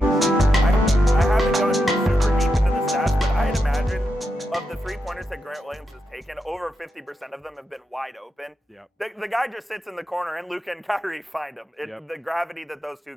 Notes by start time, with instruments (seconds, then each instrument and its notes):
Already playing: ambient pad D3 G3 A3 B3 G4, santur G3 A3 B3 D4, duduk D4
0.21 duduk E4, darbuka ka, shaker
0.39 fm bass G1, santur D4, darbuka tek, darbuka dum, shaker
0.54 cross-stick, shaker
0.73 santur A3, darbuka ka
0.88 fm bass G1, duduk F4, shaker
1.06 santur B3, shaker
1.21 duduk G4, kick, shaker
1.40 fm bass D1, cross-stick
1.54 santur D4, darbuka tek, shaker
1.74 shaker
1.87 santur B3, duduk F4, cross-stick, shaker
2.06 fm bass G1, kick, darbuka dum
2.20 santur G3, duduk E4, darbuka tek, shaker
2.40 shaker
2.54 fm bass G1, santur G3, ambient pad A4, kick, shaker
2.88 darbuka ka, shaker
3.06 fm bass G1, santur D4, darbuka dum, shaker
3.21 cross-stick, shaker
3.40 santur A3, darbuka ka
3.54 fm bass G1, kick, shaker
3.73 santur B3, shaker
3.87 kick, shaker
4.06 fm bass D1, darbuka tek
4.21 santur D4, darbuka ka, shaker
4.40 darbuka ka, darbuka tek, shaker
4.54 santur B3, cross-stick, shaker
4.73 fm bass G1, darbuka tek
4.86 santur G3, darbuka ka, darbuka tek, darbuka dum, shaker
5.07 shaker
5.21 fm bass G1, santur G3, kick, shaker
5.54 darbuka ka, shaker
5.72 fm bass G1, santur D4, darbuka tek, darbuka dum, shaker
5.88 cross-stick, shaker
6.06 santur A3, darbuka ka
6.21 fm bass G1, shaker
6.39 santur B3, shaker
6.54 kick, shaker
6.73 fm bass D1, cross-stick
6.87 santur G3, darbuka tek, shaker
7.06 santur D4, shaker
7.21 cross-stick, shaker
7.39 fm bass G1, santur D4, kick, darbuka dum
7.54 darbuka tek, shaker
7.74 shaker